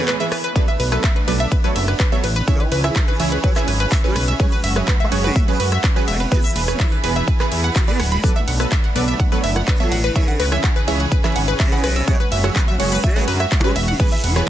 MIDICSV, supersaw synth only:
0, 0, Header, 1, 2, 480
1, 0, Start_track
1, 0, Tempo, 480000
1, 557, Time_signature, 4, 2, 24, 8
1, 14479, End_track
2, 0, Start_track
2, 0, Title_t, "Supersaw synth"
2, 0, Program_c, 0, 81
2, 0, Note_on_c, 0, 52, 95
2, 0, Note_on_c, 0, 59, 87
2, 0, Note_on_c, 0, 68, 88
2, 0, Note_on_c, 0, 73, 108
2, 171, Note_off_c, 0, 52, 0
2, 171, Note_off_c, 0, 59, 0
2, 171, Note_off_c, 0, 68, 0
2, 171, Note_off_c, 0, 73, 0
2, 201, Note_on_c, 0, 52, 77
2, 201, Note_on_c, 0, 59, 72
2, 201, Note_on_c, 0, 68, 72
2, 201, Note_on_c, 0, 71, 86
2, 318, Note_off_c, 0, 52, 0
2, 318, Note_off_c, 0, 71, 0
2, 319, Note_off_c, 0, 59, 0
2, 319, Note_off_c, 0, 68, 0
2, 558, Note_on_c, 0, 54, 88
2, 558, Note_on_c, 0, 59, 81
2, 558, Note_on_c, 0, 69, 83
2, 558, Note_on_c, 0, 74, 98
2, 682, Note_off_c, 0, 54, 0
2, 682, Note_off_c, 0, 59, 0
2, 682, Note_off_c, 0, 69, 0
2, 682, Note_off_c, 0, 74, 0
2, 921, Note_on_c, 0, 54, 79
2, 921, Note_on_c, 0, 59, 70
2, 921, Note_on_c, 0, 69, 72
2, 921, Note_on_c, 0, 76, 87
2, 1038, Note_off_c, 0, 69, 0
2, 1038, Note_off_c, 0, 76, 0
2, 1039, Note_off_c, 0, 54, 0
2, 1039, Note_off_c, 0, 59, 0
2, 1277, Note_on_c, 0, 54, 93
2, 1277, Note_on_c, 0, 59, 81
2, 1277, Note_on_c, 0, 69, 85
2, 1277, Note_on_c, 0, 74, 102
2, 1472, Note_off_c, 0, 54, 0
2, 1472, Note_off_c, 0, 59, 0
2, 1472, Note_off_c, 0, 69, 0
2, 1472, Note_off_c, 0, 74, 0
2, 1641, Note_on_c, 0, 54, 100
2, 1641, Note_on_c, 0, 59, 90
2, 1641, Note_on_c, 0, 69, 89
2, 1641, Note_on_c, 0, 73, 110
2, 1759, Note_off_c, 0, 54, 0
2, 1759, Note_off_c, 0, 59, 0
2, 1759, Note_off_c, 0, 69, 0
2, 1759, Note_off_c, 0, 73, 0
2, 2121, Note_on_c, 0, 54, 90
2, 2121, Note_on_c, 0, 59, 87
2, 2121, Note_on_c, 0, 69, 87
2, 2121, Note_on_c, 0, 73, 103
2, 2238, Note_off_c, 0, 54, 0
2, 2238, Note_off_c, 0, 59, 0
2, 2238, Note_off_c, 0, 73, 0
2, 2239, Note_off_c, 0, 69, 0
2, 2477, Note_on_c, 0, 52, 87
2, 2477, Note_on_c, 0, 73, 98
2, 2478, Note_on_c, 0, 61, 81
2, 2478, Note_on_c, 0, 68, 78
2, 2602, Note_off_c, 0, 52, 0
2, 2602, Note_off_c, 0, 61, 0
2, 2602, Note_off_c, 0, 68, 0
2, 2602, Note_off_c, 0, 73, 0
2, 2841, Note_on_c, 0, 52, 80
2, 2841, Note_on_c, 0, 61, 70
2, 2841, Note_on_c, 0, 68, 71
2, 2841, Note_on_c, 0, 76, 84
2, 2958, Note_off_c, 0, 52, 0
2, 2958, Note_off_c, 0, 61, 0
2, 2958, Note_off_c, 0, 68, 0
2, 2958, Note_off_c, 0, 76, 0
2, 3197, Note_on_c, 0, 52, 91
2, 3197, Note_on_c, 0, 68, 85
2, 3198, Note_on_c, 0, 61, 83
2, 3198, Note_on_c, 0, 73, 103
2, 3392, Note_off_c, 0, 52, 0
2, 3392, Note_off_c, 0, 61, 0
2, 3392, Note_off_c, 0, 68, 0
2, 3392, Note_off_c, 0, 73, 0
2, 3562, Note_on_c, 0, 52, 98
2, 3562, Note_on_c, 0, 61, 94
2, 3562, Note_on_c, 0, 68, 88
2, 3562, Note_on_c, 0, 71, 108
2, 3679, Note_off_c, 0, 52, 0
2, 3679, Note_off_c, 0, 61, 0
2, 3679, Note_off_c, 0, 68, 0
2, 3679, Note_off_c, 0, 71, 0
2, 4041, Note_on_c, 0, 52, 95
2, 4041, Note_on_c, 0, 61, 86
2, 4041, Note_on_c, 0, 68, 85
2, 4041, Note_on_c, 0, 71, 104
2, 4158, Note_off_c, 0, 71, 0
2, 4159, Note_off_c, 0, 52, 0
2, 4159, Note_off_c, 0, 61, 0
2, 4159, Note_off_c, 0, 68, 0
2, 4397, Note_on_c, 0, 54, 88
2, 4397, Note_on_c, 0, 61, 84
2, 4397, Note_on_c, 0, 68, 82
2, 4397, Note_on_c, 0, 73, 97
2, 4521, Note_off_c, 0, 54, 0
2, 4521, Note_off_c, 0, 73, 0
2, 4522, Note_off_c, 0, 61, 0
2, 4522, Note_off_c, 0, 68, 0
2, 4761, Note_on_c, 0, 54, 78
2, 4761, Note_on_c, 0, 61, 71
2, 4761, Note_on_c, 0, 68, 69
2, 4761, Note_on_c, 0, 76, 84
2, 4879, Note_off_c, 0, 54, 0
2, 4879, Note_off_c, 0, 61, 0
2, 4879, Note_off_c, 0, 68, 0
2, 4879, Note_off_c, 0, 76, 0
2, 5117, Note_on_c, 0, 61, 86
2, 5117, Note_on_c, 0, 68, 83
2, 5118, Note_on_c, 0, 54, 90
2, 5118, Note_on_c, 0, 73, 101
2, 5312, Note_off_c, 0, 54, 0
2, 5312, Note_off_c, 0, 61, 0
2, 5312, Note_off_c, 0, 68, 0
2, 5312, Note_off_c, 0, 73, 0
2, 5481, Note_on_c, 0, 54, 99
2, 5481, Note_on_c, 0, 61, 92
2, 5481, Note_on_c, 0, 68, 90
2, 5481, Note_on_c, 0, 71, 108
2, 5598, Note_off_c, 0, 54, 0
2, 5599, Note_off_c, 0, 61, 0
2, 5599, Note_off_c, 0, 68, 0
2, 5599, Note_off_c, 0, 71, 0
2, 5961, Note_on_c, 0, 54, 93
2, 5961, Note_on_c, 0, 61, 87
2, 5961, Note_on_c, 0, 68, 88
2, 5961, Note_on_c, 0, 71, 101
2, 6078, Note_off_c, 0, 54, 0
2, 6078, Note_off_c, 0, 61, 0
2, 6078, Note_off_c, 0, 68, 0
2, 6079, Note_off_c, 0, 71, 0
2, 6318, Note_on_c, 0, 52, 87
2, 6318, Note_on_c, 0, 59, 81
2, 6318, Note_on_c, 0, 68, 79
2, 6318, Note_on_c, 0, 71, 100
2, 6442, Note_off_c, 0, 52, 0
2, 6442, Note_off_c, 0, 59, 0
2, 6442, Note_off_c, 0, 68, 0
2, 6442, Note_off_c, 0, 71, 0
2, 6681, Note_on_c, 0, 52, 77
2, 6681, Note_on_c, 0, 59, 73
2, 6681, Note_on_c, 0, 68, 71
2, 6681, Note_on_c, 0, 73, 85
2, 6798, Note_off_c, 0, 68, 0
2, 6799, Note_off_c, 0, 52, 0
2, 6799, Note_off_c, 0, 59, 0
2, 6799, Note_off_c, 0, 73, 0
2, 7037, Note_on_c, 0, 59, 85
2, 7037, Note_on_c, 0, 68, 83
2, 7037, Note_on_c, 0, 71, 105
2, 7038, Note_on_c, 0, 52, 91
2, 7232, Note_off_c, 0, 52, 0
2, 7232, Note_off_c, 0, 59, 0
2, 7232, Note_off_c, 0, 68, 0
2, 7232, Note_off_c, 0, 71, 0
2, 7401, Note_on_c, 0, 52, 102
2, 7401, Note_on_c, 0, 59, 92
2, 7401, Note_on_c, 0, 68, 89
2, 7401, Note_on_c, 0, 71, 110
2, 7518, Note_off_c, 0, 52, 0
2, 7518, Note_off_c, 0, 59, 0
2, 7518, Note_off_c, 0, 68, 0
2, 7518, Note_off_c, 0, 71, 0
2, 7880, Note_on_c, 0, 52, 94
2, 7880, Note_on_c, 0, 59, 87
2, 7880, Note_on_c, 0, 68, 83
2, 7880, Note_on_c, 0, 71, 103
2, 7998, Note_off_c, 0, 52, 0
2, 7998, Note_off_c, 0, 59, 0
2, 7998, Note_off_c, 0, 68, 0
2, 7998, Note_off_c, 0, 71, 0
2, 8236, Note_on_c, 0, 54, 88
2, 8236, Note_on_c, 0, 69, 81
2, 8236, Note_on_c, 0, 74, 99
2, 8237, Note_on_c, 0, 59, 79
2, 8361, Note_off_c, 0, 54, 0
2, 8361, Note_off_c, 0, 59, 0
2, 8361, Note_off_c, 0, 69, 0
2, 8361, Note_off_c, 0, 74, 0
2, 8599, Note_on_c, 0, 54, 80
2, 8599, Note_on_c, 0, 59, 71
2, 8599, Note_on_c, 0, 69, 72
2, 8599, Note_on_c, 0, 76, 85
2, 8718, Note_off_c, 0, 54, 0
2, 8718, Note_off_c, 0, 59, 0
2, 8718, Note_off_c, 0, 69, 0
2, 8718, Note_off_c, 0, 76, 0
2, 8956, Note_on_c, 0, 59, 85
2, 8957, Note_on_c, 0, 54, 93
2, 8957, Note_on_c, 0, 69, 82
2, 8957, Note_on_c, 0, 74, 101
2, 9152, Note_off_c, 0, 54, 0
2, 9152, Note_off_c, 0, 59, 0
2, 9152, Note_off_c, 0, 69, 0
2, 9152, Note_off_c, 0, 74, 0
2, 9320, Note_on_c, 0, 54, 102
2, 9320, Note_on_c, 0, 59, 89
2, 9320, Note_on_c, 0, 69, 87
2, 9320, Note_on_c, 0, 73, 110
2, 9438, Note_off_c, 0, 54, 0
2, 9438, Note_off_c, 0, 59, 0
2, 9438, Note_off_c, 0, 69, 0
2, 9438, Note_off_c, 0, 73, 0
2, 9800, Note_on_c, 0, 54, 94
2, 9800, Note_on_c, 0, 59, 87
2, 9800, Note_on_c, 0, 69, 85
2, 9800, Note_on_c, 0, 73, 102
2, 9918, Note_off_c, 0, 54, 0
2, 9918, Note_off_c, 0, 59, 0
2, 9918, Note_off_c, 0, 69, 0
2, 9918, Note_off_c, 0, 73, 0
2, 10157, Note_on_c, 0, 52, 88
2, 10157, Note_on_c, 0, 61, 82
2, 10157, Note_on_c, 0, 68, 82
2, 10157, Note_on_c, 0, 73, 96
2, 10281, Note_off_c, 0, 61, 0
2, 10281, Note_off_c, 0, 73, 0
2, 10282, Note_off_c, 0, 52, 0
2, 10282, Note_off_c, 0, 68, 0
2, 10520, Note_on_c, 0, 52, 80
2, 10520, Note_on_c, 0, 76, 86
2, 10521, Note_on_c, 0, 61, 74
2, 10521, Note_on_c, 0, 68, 70
2, 10638, Note_off_c, 0, 52, 0
2, 10638, Note_off_c, 0, 61, 0
2, 10638, Note_off_c, 0, 68, 0
2, 10638, Note_off_c, 0, 76, 0
2, 10878, Note_on_c, 0, 52, 89
2, 10878, Note_on_c, 0, 61, 86
2, 10878, Note_on_c, 0, 68, 86
2, 10878, Note_on_c, 0, 73, 103
2, 11072, Note_off_c, 0, 61, 0
2, 11072, Note_off_c, 0, 68, 0
2, 11073, Note_off_c, 0, 52, 0
2, 11073, Note_off_c, 0, 73, 0
2, 11241, Note_on_c, 0, 52, 98
2, 11241, Note_on_c, 0, 71, 111
2, 11242, Note_on_c, 0, 61, 89
2, 11242, Note_on_c, 0, 68, 91
2, 11359, Note_off_c, 0, 52, 0
2, 11359, Note_off_c, 0, 61, 0
2, 11359, Note_off_c, 0, 68, 0
2, 11359, Note_off_c, 0, 71, 0
2, 11721, Note_on_c, 0, 52, 91
2, 11721, Note_on_c, 0, 61, 87
2, 11721, Note_on_c, 0, 68, 85
2, 11722, Note_on_c, 0, 71, 106
2, 11839, Note_off_c, 0, 52, 0
2, 11839, Note_off_c, 0, 61, 0
2, 11839, Note_off_c, 0, 68, 0
2, 11839, Note_off_c, 0, 71, 0
2, 12078, Note_on_c, 0, 54, 87
2, 12078, Note_on_c, 0, 61, 84
2, 12078, Note_on_c, 0, 68, 80
2, 12078, Note_on_c, 0, 73, 97
2, 12202, Note_off_c, 0, 54, 0
2, 12202, Note_off_c, 0, 61, 0
2, 12202, Note_off_c, 0, 68, 0
2, 12202, Note_off_c, 0, 73, 0
2, 12441, Note_on_c, 0, 54, 76
2, 12441, Note_on_c, 0, 61, 70
2, 12441, Note_on_c, 0, 68, 70
2, 12441, Note_on_c, 0, 76, 87
2, 12558, Note_off_c, 0, 54, 0
2, 12558, Note_off_c, 0, 68, 0
2, 12558, Note_off_c, 0, 76, 0
2, 12559, Note_off_c, 0, 61, 0
2, 12797, Note_on_c, 0, 54, 90
2, 12797, Note_on_c, 0, 61, 87
2, 12797, Note_on_c, 0, 68, 87
2, 12797, Note_on_c, 0, 73, 102
2, 12992, Note_off_c, 0, 54, 0
2, 12992, Note_off_c, 0, 61, 0
2, 12992, Note_off_c, 0, 68, 0
2, 12992, Note_off_c, 0, 73, 0
2, 13160, Note_on_c, 0, 54, 99
2, 13160, Note_on_c, 0, 61, 92
2, 13160, Note_on_c, 0, 68, 90
2, 13160, Note_on_c, 0, 71, 110
2, 13278, Note_off_c, 0, 54, 0
2, 13278, Note_off_c, 0, 61, 0
2, 13278, Note_off_c, 0, 68, 0
2, 13278, Note_off_c, 0, 71, 0
2, 13640, Note_on_c, 0, 54, 97
2, 13640, Note_on_c, 0, 61, 83
2, 13640, Note_on_c, 0, 71, 99
2, 13641, Note_on_c, 0, 68, 85
2, 13758, Note_off_c, 0, 54, 0
2, 13758, Note_off_c, 0, 61, 0
2, 13758, Note_off_c, 0, 71, 0
2, 13759, Note_off_c, 0, 68, 0
2, 13997, Note_on_c, 0, 52, 86
2, 13998, Note_on_c, 0, 59, 81
2, 13998, Note_on_c, 0, 68, 80
2, 13998, Note_on_c, 0, 71, 97
2, 14122, Note_off_c, 0, 52, 0
2, 14122, Note_off_c, 0, 59, 0
2, 14122, Note_off_c, 0, 68, 0
2, 14122, Note_off_c, 0, 71, 0
2, 14360, Note_on_c, 0, 52, 77
2, 14360, Note_on_c, 0, 59, 71
2, 14360, Note_on_c, 0, 68, 71
2, 14361, Note_on_c, 0, 73, 87
2, 14478, Note_off_c, 0, 52, 0
2, 14478, Note_off_c, 0, 59, 0
2, 14478, Note_off_c, 0, 68, 0
2, 14478, Note_off_c, 0, 73, 0
2, 14479, End_track
0, 0, End_of_file